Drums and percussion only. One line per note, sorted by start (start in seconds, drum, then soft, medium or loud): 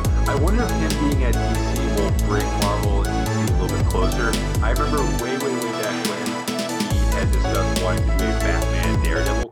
0.05 kick loud
0.05 closed hi-hat medium
0.26 closed hi-hat medium
0.37 kick loud
0.48 closed hi-hat medium
0.69 closed hi-hat medium
0.90 snare loud
0.90 closed hi-hat medium
1.12 kick loud
1.12 closed hi-hat medium
1.33 closed hi-hat medium
1.55 closed hi-hat medium
1.76 closed hi-hat medium
1.97 closed hi-hat medium
2.09 kick loud
2.19 closed hi-hat medium
2.40 closed hi-hat medium
2.62 snare loud
2.62 closed hi-hat medium
2.83 kick loud
2.83 closed hi-hat medium
3.05 closed hi-hat medium
3.26 closed hi-hat medium
3.48 kick loud
3.48 closed hi-hat medium
3.69 closed hi-hat medium
3.80 kick loud
3.90 closed hi-hat medium
4.12 closed hi-hat medium
4.33 snare loud
4.33 closed hi-hat medium
4.55 kick loud
4.55 closed hi-hat medium
4.76 closed hi-hat medium
4.98 closed hi-hat medium
5.19 closed hi-hat medium
5.40 closed hi-hat medium
5.62 closed hi-hat medium
5.83 closed hi-hat medium
6.05 snare loud
6.05 closed hi-hat medium
6.26 snare medium
6.26 closed hi-hat medium
6.48 snare medium
6.48 closed hi-hat medium
6.59 snare medium
6.69 open hi-hat medium
6.80 snare medium
6.90 kick loud
6.90 closed hi-hat medium
6.90 crash medium
7.12 closed hi-hat medium
7.23 kick loud
7.33 closed hi-hat medium
7.55 closed hi-hat medium
7.76 snare loud
7.76 closed hi-hat medium
7.97 kick loud
7.97 closed hi-hat medium
8.19 closed hi-hat medium
8.40 closed hi-hat medium
8.62 closed hi-hat medium
8.83 closed hi-hat medium
8.94 kick loud
9.05 closed hi-hat medium
9.26 closed hi-hat medium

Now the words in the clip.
I wonder if him being at DC will bring Marvel and DC a little bit closer. I remember way, way, way back when he had discussed wanting to do a Batman Daredevil